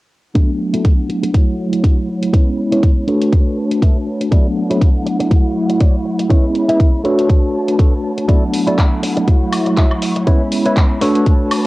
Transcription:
0.34 tine electric piano F#3 A3 B3 D4, clean electric guitar D4 E4 F#4 A4, violin section E4 A4 F#5, kick, closed hi-hat
0.60 muted clean electric guitar stroke
0.73 clean electric guitar D4 E4 F#4 A4, closed hi-hat
0.85 kick, closed hi-hat
1.09 muted clean electric guitar stroke, closed hi-hat
1.23 muted clean electric guitar stroke, closed hi-hat
1.34 tine electric piano F#3 A3 E4 C#5, violin section C#5, kick, closed hi-hat
1.73 muted clean electric guitar stroke, closed hi-hat
1.83 clean electric guitar D4 E4 F#4 C#5, kick, closed hi-hat
2.09 muted clean electric guitar stroke
2.22 muted clean electric guitar stroke, closed hi-hat
2.33 tine electric piano G#3 B3 C#4 E4, clean electric guitar E4 B4 C#5, violin section B5, kick, closed hi-hat
2.58 muted clean electric guitar stroke
2.72 clean electric guitar E4 B4 C#5, closed hi-hat
2.83 kick, closed hi-hat
3.07 tine electric piano A3 D4 F#4 C#5, clean electric guitar D4 A4 B4 C#5, violin section B4 A5, closed hi-hat
3.22 closed hi-hat
3.33 kick, closed hi-hat
3.71 muted clean electric guitar stroke, closed hi-hat
3.82 clean electric guitar D4 A4 B4 E5, kick, closed hi-hat
4.07 muted clean electric guitar stroke
4.21 muted clean electric guitar stroke, closed hi-hat
4.31 tine electric piano F#3 A3 B3 D4, violin section E4 A4 F#5, clean electric guitar E4 F#4 A4 D5, kick, closed hi-hat
4.56 muted clean electric guitar stroke
4.70 clean electric guitar E4 F#4 A4 C#5, closed hi-hat
4.81 kick, closed hi-hat
5.06 muted clean electric guitar stroke, closed hi-hat
5.20 muted clean electric guitar stroke, closed hi-hat
5.30 tine electric piano F#3 A3 E4, violin section C#6, muted clean electric guitar stroke, kick, closed hi-hat
5.70 muted clean electric guitar stroke, closed hi-hat
5.80 clean electric guitar E4 F#4 C#5 D5, kick, closed hi-hat
6.05 muted clean electric guitar stroke
6.19 muted clean electric guitar stroke, closed hi-hat
6.29 tine electric piano G#3 B3 C#4 E4, clean electric guitar E4 B4 C#5, violin section C#5 B5, kick, closed hi-hat
6.55 muted clean electric guitar stroke, closed hi-hat
6.69 clean electric guitar E4 B4 E5, closed hi-hat
6.80 kick, closed hi-hat
7.04 tine electric piano A3 D4 F#4 C#5, clean electric guitar D4 A4 B4 C#5, violin section B4 A5, closed hi-hat
7.19 closed hi-hat
7.29 kick, closed hi-hat
7.68 muted clean electric guitar stroke, closed hi-hat
7.79 clean electric guitar D4 A4 B4 C#5, kick, closed hi-hat
8.04 muted clean electric guitar stroke
8.18 muted clean electric guitar stroke, closed hi-hat
8.28 tine electric piano F#3 A3 B3 D4, violin section E4 A4 F#5, clean electric guitar E4 F#4 A4 D5, kick, closed hi-hat
8.53 muted clean electric guitar stroke, open hi-hat
8.67 clean electric guitar E4 F#4 A4 D5, closed hi-hat
8.78 kick, clap, closed hi-hat
9.03 muted clean electric guitar stroke, open hi-hat
9.17 muted clean electric guitar stroke, closed hi-hat
9.27 tine electric piano F#3 A3 E4, violin section C#6, muted clean electric guitar stroke, kick, closed hi-hat
9.53 open hi-hat, high woodblock
9.66 muted clean electric guitar stroke, closed hi-hat
9.77 clean electric guitar E4 F#4 C#5 E5, kick, clap, closed hi-hat
9.91 high woodblock
10.02 muted clean electric guitar stroke, open hi-hat
10.16 muted clean electric guitar stroke, closed hi-hat
10.26 tine electric piano G#3 B3 C#4 E4, clean electric guitar E4 B4 C#5, violin section C#5 B5, kick, closed hi-hat
10.52 muted clean electric guitar stroke, open hi-hat
10.65 clean electric guitar E4 B4 C#5, closed hi-hat
10.76 kick, clap, closed hi-hat
11.01 tine electric piano A3 D4 F#4 C#5, clean electric guitar D4 A4 B4 C#5, violin section B4 C#5 A5, open hi-hat
11.15 closed hi-hat
11.26 kick, closed hi-hat
11.51 open hi-hat, high woodblock

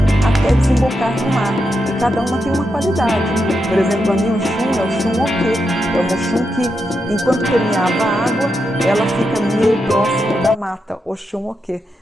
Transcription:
Already playing: fretless electric bass G1, ambient pad C3 G3 A#3 D4 E4, synth texture G6
0.07 clean electric guitar G3 C4 D4 E4 C5, high bongo, cabasa
0.19 clean electric guitar G3 C4 D4 E4 A#4, closed hi-hat, cabasa
0.35 finger snap, cabasa
0.49 fretless electric bass C2, closed hi-hat, high bongo, cabasa
0.63 cabasa
0.77 closed hi-hat, cabasa
0.89 ambient pad F2 F3 A3 G4 E5, clean electric guitar G3 C4 E4 F4 A4, synth texture G6, cabasa
1.17 high bongo, cabasa
1.29 clean electric guitar G3 C4 E4 F4, cabasa
1.33 clean electric guitar A4
1.45 cabasa
1.58 high bongo
1.72 cabasa
1.86 cabasa
2.00 cabasa
2.13 high bongo
2.27 cabasa
2.41 cabasa
2.54 high bongo, cabasa
2.82 cabasa
2.96 cabasa
3.07 clean electric guitar G3 C4 E4 F4 A4, high bongo, cabasa
3.37 cabasa
3.48 clean electric guitar G3 C4 E4 F4 C5, high bongo, cabasa
3.64 cabasa
3.91 cabasa
4.05 high bongo, cabasa
4.18 cabasa
4.42 clean electric guitar G3 C4 E4 F4, high bongo, cabasa
4.46 clean electric guitar A4
4.59 cabasa
4.73 cabasa
4.99 high bongo, cabasa
5.14 cabasa
5.26 ambient pad A#2 C#4 A#4 F5, clean electric guitar C#4 F4 A#4, cabasa
5.41 high bongo
5.54 cabasa
5.67 clean electric guitar C#4 F4 A#4, cabasa
5.82 cabasa
5.95 high bongo
6.09 cabasa
6.23 cabasa
6.36 high bongo, cabasa
6.64 cabasa
6.78 cabasa
6.90 high bongo, cabasa
7.18 cabasa
7.32 high bongo, cabasa
7.44 ambient pad C3 G3 D4 E5, clean electric guitar G3 C4 D4 E4 A#4, cabasa
7.73 cabasa
7.83 clean electric guitar G3 C4 D4 E4 C5, high bongo, cabasa
8.00 cabasa
8.26 high bongo, cabasa
8.41 cabasa
8.54 cabasa
8.79 clean electric guitar G3 C4 D4 E4 C5, high bongo, cabasa
8.94 clean electric guitar G3 C4 D4 E4 A#4, cabasa
9.09 cabasa
9.21 high bongo
9.36 cabasa
9.50 cabasa
9.62 ambient pad F2 F3 A3 G4, clean electric guitar G3 C4 E4 F4 A4, nylon-string guitar A4, cabasa
9.89 nylon-string guitar C5, high bongo, cabasa
10.03 clean electric guitar G3 C4 E4 F4 A4, cabasa
10.18 cabasa
10.30 high bongo
10.44 nylon-string guitar E5, cabasa

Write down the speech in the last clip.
até desembocar no mar. E cada uma tem uma qualidade. Por exemplo, a minha Oxum é o Oxum Oque. É uma Oxum que, enquanto permeava a água, ela fica meio próximo da mata, Oxum Oque.